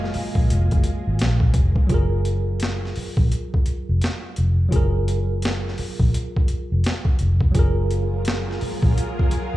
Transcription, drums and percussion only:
0.04 snare soft
0.14 open hi-hat medium
0.35 kick medium
0.50 closed hi-hat medium
0.71 kick medium
0.71 closed hi-hat soft
0.84 closed hi-hat medium
1.19 snare loud
1.19 closed hi-hat medium
1.40 kick medium
1.54 kick medium
1.54 closed hi-hat medium
1.76 kick medium
1.89 kick loud
1.89 closed hi-hat medium
2.25 closed hi-hat medium
2.60 snare loud
2.60 closed hi-hat medium
2.85 snare soft
2.96 open hi-hat soft
3.17 kick medium
3.32 closed hi-hat medium
3.54 kick medium
3.66 closed hi-hat medium
4.02 snare medium
4.02 closed hi-hat medium
4.36 closed hi-hat medium
4.72 kick loud
4.72 closed hi-hat medium
5.08 closed hi-hat medium
5.42 snare loud
5.42 closed hi-hat medium
5.68 snare soft
5.78 open hi-hat soft
6.00 kick medium
6.14 closed hi-hat medium
6.37 kick medium
6.48 closed hi-hat medium
6.84 snare loud
6.84 closed hi-hat medium
7.05 kick medium
7.19 closed hi-hat medium
7.41 kick medium
7.55 kick loud
7.55 closed hi-hat medium
7.91 closed hi-hat medium
8.25 snare loud
8.25 closed hi-hat medium
8.51 snare soft
8.61 open hi-hat soft
8.83 kick medium
8.98 closed hi-hat medium
9.19 kick medium
9.31 closed hi-hat medium

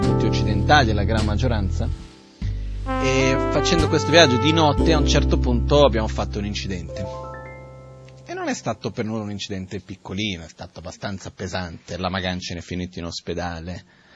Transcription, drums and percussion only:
0.02 brush sweep soft
0.02 snare soft
1.17 brush sweep soft
1.17 snare soft
1.17 hi-hat pedal medium
2.42 brush sweep soft
3.78 brush sweep soft
3.78 snare soft
3.78 hi-hat pedal medium
4.77 kick soft
4.77 crash medium

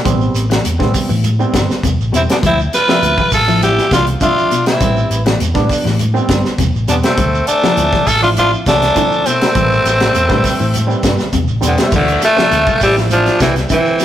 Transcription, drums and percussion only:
0.05 kick loud
0.05 closed hi-hat medium
0.05 shekere medium
0.21 shekere soft
0.35 closed hi-hat medium
0.35 shekere medium
0.51 snare medium
0.51 closed hi-hat medium
0.51 shekere soft
0.65 closed hi-hat medium
0.65 shekere medium
0.80 kick medium
0.80 snare soft
0.80 shekere soft
0.94 kick medium
0.94 open hi-hat medium
0.94 shekere medium
1.09 shekere soft
1.24 closed hi-hat medium
1.24 shekere medium
1.40 shekere soft
1.54 kick medium
1.54 snare medium
1.54 closed hi-hat medium
1.54 shekere medium
1.70 snare soft
1.70 shekere soft
1.83 kick medium
1.83 closed hi-hat medium
1.83 shekere medium
2.01 shekere soft
2.14 closed hi-hat medium
2.14 shekere medium
2.29 snare medium
2.29 closed hi-hat medium
2.29 shekere soft
2.43 kick loud
2.43 closed hi-hat medium
2.43 shekere medium
2.59 shekere soft
2.73 snare soft
2.73 closed hi-hat medium
2.73 shekere medium
2.89 snare medium
2.89 shekere soft
3.02 closed hi-hat medium
3.02 shekere medium
3.18 kick medium
3.18 shekere soft
3.32 kick medium
3.32 open hi-hat medium
3.32 shekere medium
3.48 shekere soft
3.62 snare soft
3.62 closed hi-hat medium
3.62 shekere medium
3.78 snare soft
3.78 shekere soft
3.91 kick medium
3.91 snare medium
3.91 closed hi-hat medium
3.91 shekere medium
4.06 closed hi-hat medium
4.06 shekere soft
4.21 kick medium
4.21 closed hi-hat medium
4.21 shekere medium
4.38 shekere soft
4.51 closed hi-hat medium
4.51 shekere medium
4.66 snare medium
4.66 closed hi-hat medium
4.66 shekere soft
4.81 kick loud
4.81 closed hi-hat medium
4.81 shekere loud
4.97 shekere soft
5.11 closed hi-hat soft
5.11 shekere medium
5.26 snare medium
5.26 closed hi-hat medium
5.26 shekere soft
5.40 closed hi-hat medium
5.40 shekere medium
5.55 kick medium
5.55 snare soft
5.55 shekere soft
5.69 kick medium
5.69 open hi-hat medium
5.69 shekere medium
5.86 snare soft
5.86 shekere soft
5.99 closed hi-hat medium
5.99 shekere loud
6.16 shekere soft
6.29 kick medium
6.29 snare medium
6.29 closed hi-hat medium
6.29 shekere medium
6.45 snare soft
6.45 shekere soft
6.58 kick medium
6.58 closed hi-hat medium
6.58 shekere medium
6.76 shekere soft
6.88 closed hi-hat medium
6.88 shekere medium
7.03 snare medium
7.03 closed hi-hat medium
7.03 shekere soft
7.17 kick loud
7.17 closed hi-hat medium
7.17 shekere medium
7.34 shekere soft
7.47 closed hi-hat medium
7.47 shekere medium
7.63 snare medium
7.63 shekere soft
7.77 closed hi-hat medium
7.77 shekere medium
7.93 kick medium
7.93 snare soft
7.93 shekere soft
8.07 kick medium
8.07 open hi-hat medium
8.07 shekere medium
8.23 shekere soft
8.36 closed hi-hat medium
8.36 shekere medium
8.52 shekere soft
8.66 kick medium
8.66 snare medium
8.66 closed hi-hat medium
8.66 shekere medium
8.82 snare soft
8.82 closed hi-hat medium
8.82 shekere soft
8.96 kick medium
8.96 closed hi-hat medium
8.96 shekere loud
9.12 shekere soft
9.26 closed hi-hat medium
9.26 shekere medium
9.41 snare medium
9.41 closed hi-hat medium
9.41 shekere soft
9.55 kick loud
9.55 closed hi-hat medium
9.55 shekere medium
9.71 shekere soft
9.85 snare soft
9.85 closed hi-hat medium
9.85 shekere medium
10.00 snare medium
10.00 closed hi-hat medium
10.00 shekere soft
10.15 closed hi-hat medium
10.15 shekere medium
10.30 kick medium
10.30 snare soft
10.30 shekere soft
10.44 kick medium
10.44 open hi-hat medium
10.44 shekere medium
10.60 shekere soft
10.73 closed hi-hat medium
10.73 shekere medium
10.90 shekere soft
11.03 kick medium
11.03 snare medium
11.03 closed hi-hat medium
11.03 shekere medium
11.18 snare soft
11.18 shekere soft
11.33 kick medium
11.33 closed hi-hat medium
11.33 shekere loud
11.48 shekere soft
11.62 closed hi-hat medium
11.62 shekere medium
11.78 snare medium
11.78 closed hi-hat medium
11.78 shekere soft
11.92 kick loud
11.92 crash medium
11.92 shekere medium
12.08 closed hi-hat soft
12.08 shekere soft
12.22 snare soft
12.22 closed hi-hat medium
12.22 shekere medium
12.37 snare medium
12.37 shekere soft
12.51 closed hi-hat medium
12.51 shekere medium
12.67 kick medium
12.67 shekere soft
12.81 kick medium
12.81 open hi-hat medium
12.81 shekere medium
12.96 snare soft
12.96 shekere soft
13.10 closed hi-hat medium
13.10 shekere loud
13.26 snare soft
13.26 closed hi-hat soft
13.26 shekere soft
13.40 kick medium
13.40 snare medium
13.40 closed hi-hat medium
13.40 shekere medium
13.56 snare soft
13.56 closed hi-hat soft
13.56 shekere soft
13.69 kick medium
13.69 closed hi-hat medium
13.69 shekere medium
13.86 shekere soft
13.99 snare soft
13.99 closed hi-hat medium
13.99 shekere medium

